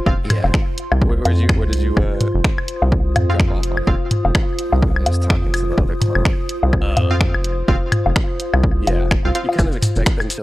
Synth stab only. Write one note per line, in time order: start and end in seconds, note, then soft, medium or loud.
0.06 0.14 C4 medium
0.06 0.14 F4 medium
0.06 0.14 F5 loud
3.30 3.35 C4 medium
3.30 3.35 F4 medium
3.30 3.35 F5 loud
3.87 3.95 C4 medium
3.87 3.95 F4 medium
3.87 3.95 F5 medium
7.11 7.16 C4 medium
7.11 7.16 F4 medium
7.11 7.16 F5 loud
7.68 7.76 C4 medium
7.68 7.76 F4 medium
7.68 7.76 F5 medium
9.25 9.31 C4 medium
9.25 9.31 F4 medium
9.25 9.31 F5 medium
9.35 9.43 C4 medium
9.35 9.43 F4 medium
9.35 9.43 F5 medium